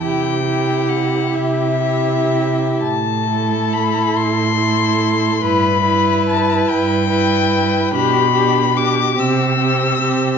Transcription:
<<
  \new Staff \with { instrumentName = "Violin" } { \time 6/8 \key e \minor \tempo 4. = 47 g''4 fis''8 e''4. | a''4 b''8 c'''4. | b''4 a''8 g''4. | \key g \major b''4 d'''8 e'''4. | }
  \new Staff \with { instrumentName = "Violin" } { \time 6/8 \key e \minor g'8 g'4. g'4 | r8 a'4. a'4 | b'8 b'4. b'4 | \key g \major g'8 g'8 g'8 g'8 g'8 g'8 | }
  \new Staff \with { instrumentName = "Viola" } { \time 6/8 \key e \minor e'8 e'4. e'4 | r8 e'4. e'4 | e'8 e'4. e'4 | \key g \major d'8 d'8 d'8 c'8 c'8 c'8 | }
  \new Staff \with { instrumentName = "Cello" } { \clef bass \time 6/8 \key e \minor c4. c4. | a,4. a,4. | g,4. g,4. | \key g \major b,4. c4. | }
>>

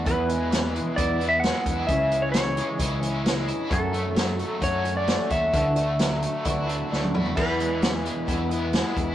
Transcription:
<<
  \new Staff \with { instrumentName = "Electric slide guitar" } { \time 4/4 \key e \mixolydian \tempo 4 = 131 b'2 d''8. e''16 fis''4 | e''8. cis''16 cis''2 r4 | a'2 cis''8. d''8. e''8~ | e''2. r4 |
b'1 | }
  \new Staff \with { instrumentName = "Grand piano" } { \time 4/4 \key e \mixolydian r1 | r1 | r1 | r1 |
<e' gis' b'>1 | }
  \new Staff \with { instrumentName = "Steel-string acoustic guitar" } { \time 4/4 \key e \mixolydian <e b e' gis'>8 <b e' gis'>4 <b e' gis'>8 <e b e' gis'>8 <b e' gis'>8 <e b e' gis'>4 | <cis e cis' e' gis'>4. <cis' e' gis'>8 <cis e cis' e' gis'>8 <cis' e' gis'>8 <e cis' e' gis'>4 | <fis, cis fis a cis' fis'>8 <fis a cis' fis'>4 <fis a cis' fis'>8 <fis, cis fis a cis' fis'>8 <fis a cis' fis'>8 <fis a cis' fis'>4 | <d e a d' fis'>8 <a d' fis'>4. <d e a d' fis'>8 <a d' fis'>8 <e a d' fis'>4 |
<e b e' gis'>8 <b e' gis'>4. <e b e' gis'>8 <b e' gis'>8 <e b e' gis'>4 | }
  \new Staff \with { instrumentName = "Overdriven electric guitar" } { \time 4/4 \key e \mixolydian e,8 gis8 e8 gis8 e'8 b8 gis8 e'8 | cis8 gis8 e8 gis8 e'8 cis'8 gis8 e'8 | fis,8 a8 fis8 a8 fis'8 cis'8 a8 fis'8 | d8 a8 fis8 a8 e'8 d'8 a8 e'8 |
e,8 gis8 e8 gis8 e'8 b8 gis8 e'8 | }
  \new Staff \with { instrumentName = "Picked electric bass" } { \clef bass \time 4/4 \key e \mixolydian e,2 e,4. e,8 | cis,2 cis,2 | fis,2 fis,4. dis,8 | d,2 d,4 d,8 e,8 |
e,2 e,4. e,8 | }
  \new DrumStaff \with { instrumentName = "Drums" } \drummode { \time 4/4 <hh bd>8 hh8 <hh sn>8 hh8 <hh bd>8 hh8 <hh sn>8 <hh bd>8 | <hh bd>8 hh8 <hh sn>8 hh8 <hh bd>8 hh8 <hh sn>8 hh8 | <hh bd>8 hh8 <hh sn>8 hh8 <hh bd>8 hh8 <hh sn>8 <hh bd>8 | <hh bd>8 hh8 <hh sn>8 hh8 <hh bd>8 hh8 sn16 tommh16 toml16 tomfh16 |
<cymc bd>8 hh8 <hh sn>8 hh8 <hh bd>8 hh8 <hh sn>8 <hh bd>8 | }
>>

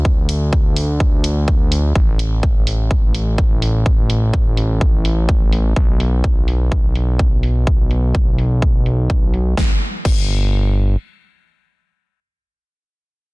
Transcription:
<<
  \new Staff \with { instrumentName = "Analog synth bass" } { \clef bass \time 4/4 \key b \phrygian \tempo 4 = 126 d,1 | a,,1~ | a,,1 | b,,1~ |
b,,1 | g,,8 r8 g,,2 r4 | r1 | }
  \new DrumStaff \with { instrumentName = "Drums" } \drummode { \time 4/4 bd8 hho8 bd8 hho8 bd8 hho8 bd8 hho8 | bd8 hho8 bd8 hho8 bd8 hho8 bd8 hho8 | bd8 hho8 bd8 hho8 bd8 hho8 bd8 hho8 | bd8 hho8 bd8 hho8 bd8 hho8 bd8 hho8 |
bd8 hho8 bd8 hho8 bd8 hho8 bd8 hho8 | <bd sn>4 <cymc bd>4 r4 r4 | r4 r4 r4 r4 | }
>>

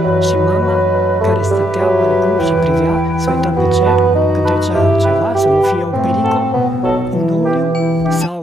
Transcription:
<<
  \new Staff \with { instrumentName = "Glockenspiel" } { \time 2/4 \key e \minor \tempo 4 = 102 r2 | r2 | r2 | r2 |
r2 | r2 | r4 g''8. a''16 | }
  \new Staff \with { instrumentName = "Flute" } { \time 2/4 \key e \minor dis''2 | e''2 | g''2 | r8 a''8 r8 a''8 |
r8 g''8 r8 g''8 | r8 fis''8 r8 dis''8 | r8 e''8 r8 e''8 | }
  \new Staff \with { instrumentName = "Cor anglais" } { \time 2/4 \key e \minor b'2 | b'2~ | b'2 | r8 b'8 r8 b'8 |
r8 b'8 r8 b'8 | r8 a'8 r8 a'8 | r8 g'8 r8 g'8 | }
  \new Staff \with { instrumentName = "Clarinet" } { \time 2/4 \key e \minor fis'2 | g'2 | e'2 | fis'4 fis'4 |
g'4 g'4 | a4 b4 | e'4 e'8 d'8 | }
  \new Staff \with { instrumentName = "Harp" } { \time 2/4 \key e \minor <fis, b b'>8 dis'8 b'8 a8 | g,8 e'8 b'8 g8 | e,8 e'8 b'8 g8 | fis,8 dis'8 b'8 a8 |
g,8 e'8 b'8 g8 | a,8 <fis' a'>8 b,8 <dis' a'>8 | e8 g'8 e'8 g8 | }
  \new Staff \with { instrumentName = "Bassoon" } { \time 2/4 \key e \minor fis4 fis4 | a8 g8 fis4 | e4 r8 c'8 | b4 dis'4 |
e'4 g'8 r8 | c'4 b8 fis8 | e4. r8 | }
>>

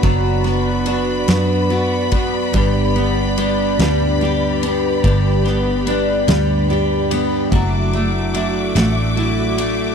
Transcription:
<<
  \new Staff \with { instrumentName = "String section" } { \time 6/8 \key g \lydian \tempo 4. = 48 << { <d'' b''>2.~ | <d'' b''>2.~ | <d'' b''>2. | <e'' d'''>2. | } \\ { fis'2. | g'2.~ | g'2. | fis'2. | } >> }
  \new Staff \with { instrumentName = "Clean electric guitar" } { \time 6/8 \key g \lydian <fis b d' fis'>8 <b d' fis'>8 <fis b d' fis'>8 <fis b d' fis'>8 <fis b d' fis'>8 <b d' fis'>8 | <g, d g b d' g'>8 <g b d' g'>8 <g b d' g'>8 <g, d g b d' g'>8 <g b d' g'>8 <g b d' g'>8 | <g, d g b d' g'>8 <g b d' g'>8 <g b d' g'>8 <g, d g b d' g'>8 <g b d' g'>8 <g b d' g'>8 | <fis a d' e'>8 <a d' e'>8 <fis a d' e'>8 <fis a d' e'>8 <fis a d' e'>8 <a d' e'>8 | }
  \new Staff \with { instrumentName = "Steel-string acoustic guitar" } { \time 6/8 \key g \lydian <fis b d' fis'>8 b8 d'8 b8 fis'8 b8 | g,8 b8 d'8 g8 g'8 b8 | g,8 b8 d'8 g8 g'8 b8 | fis8 a8 d'8 a8 e'8 a8 | }
  \new Staff \with { instrumentName = "Fingered electric bass" } { \clef bass \time 6/8 \key g \lydian fis,,4. fis,4. | g,,4. d,4. | g,,4. d,4. | fis,,4. a,,4. | }
  \new DrumStaff \with { instrumentName = "Drums" } \drummode { \time 6/8 <bd cymr>8 <cymr sn>8 cymr8 <cymr sn>8 cymr8 <bd cymr>8 | <bd cymr>8 cymr8 cymr8 <cymr sn>8 cymr8 cymr8 | <bd cymr>8 <cymr sn>8 cymr8 <cymr sn>8 cymr8 cymr8 | <bd cymr>8 cymr8 cymr8 <cymr sn>8 cymr8 cymr8 | }
>>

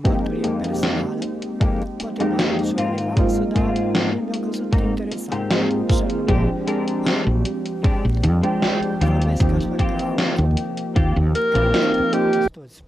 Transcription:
<<
  \new Staff \with { instrumentName = "Alto saxophone" } { \time 4/4 \key aes \lydian \tempo 4 = 77 r1 | r1 | r1 | r2 r8 bes'4 g'8 | }
  \new Staff \with { instrumentName = "Clean electric guitar" } { \time 4/4 \key aes \lydian <f, aes bes ees' g'>16 r16 <f, aes bes ees' g'>8. r8. <f, aes bes ees' g'>16 r8 <f, aes bes ees' g'>8. <aes, bes c' f'>8~ | <aes, bes c' f'>16 r16 <aes, bes c' f'>8. r8. <aes, bes c' ees'>16 r8 <aes, bes c' g'>8. r8 | <aes c' d' g'>16 r16 <aes c' d' bes'>8. r8. <aes c' d' g'>16 r8 <aes c' d' g'>8. <c' f' g'>8~ | <c' f' g'>16 r16 <c' f' g'>8. r8. <c' f' g'>16 r8 <c' f' g'>8. r8 | }
  \new Staff \with { instrumentName = "Synth keys" } { \time 4/4 \key aes \lydian <aes bes c' ees' g'>2~ <aes bes c' ees' g'>8. <aes bes c' ees' g'>8. r8 | <aes bes c' ees' f'>2. <aes bes c' ees' f'>8 <aes bes c' ees' f'>8 | <f aes c' d' g'>2~ <f aes c' d' g'>8. <f aes c' d' g''>8. r8 | <f bes c' ees' g'>2. <f bes c' ees' f'>8 <f bes c' ees' g'>8 | }
  \new Staff \with { instrumentName = "Fretless electric bass" } { \clef bass \time 4/4 \key aes \lydian r1 | r1 | bes,,16 r4 bes,,16 r8. bes,,16 f,16 r8. ees,8 | ees,16 r4 ees,16 r8 ees,16 ees,16 r16 bes,,16 r4 | }
  \new DrumStaff \with { instrumentName = "Drums" } \drummode { \time 4/4 <hh bd>8 hh16 hh16 <hh sn>8 hh16 hh16 <hh bd>8 hh16 hh16 <hh sn>16 hh16 hh16 hh16 | <hh bd>8 <hh bd>16 hh16 <hh sn>8 hh16 hh16 <hh bd>8 hh16 hh16 <hh sn>16 hh16 <hh bd>16 hh16 | <hh bd>8 hh16 hh16 <hh sn>8 hh16 hh16 <hh bd>8 hh16 hh16 <hh sn>16 hh16 hh16 hh16 | <hh bd>16 hh16 <hh bd>16 hh16 <hh sn>16 hh16 hh16 hh16 <hh bd>8 hh16 hh16 <hh sn>16 hh16 hh16 hh16 | }
>>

